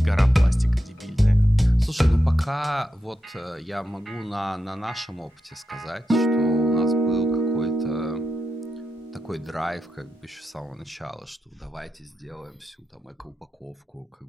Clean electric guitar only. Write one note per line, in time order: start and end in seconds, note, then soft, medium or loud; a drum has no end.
3.23 3.37 G#3 medium
3.23 3.37 B3 medium
3.23 3.37 D#4 medium
3.23 3.38 G#4 medium
4.06 4.19 G#3 medium
4.06 4.20 B3 medium
4.06 4.20 D#4 medium
4.06 4.20 G#4 medium
4.88 5.01 G#3 medium
4.88 5.02 B3 medium
4.88 5.02 D#4 medium
4.88 5.02 G#4 loud
5.52 muted clean electric guitar stroke soft
5.69 5.83 G#3 medium
5.69 5.84 B3 medium
5.69 5.84 D#4 medium
5.69 5.84 G#4 medium
6.10 10.21 A#3 medium
6.10 10.22 D#4 medium
6.10 10.24 F#4 medium
6.15 10.26 A#4 medium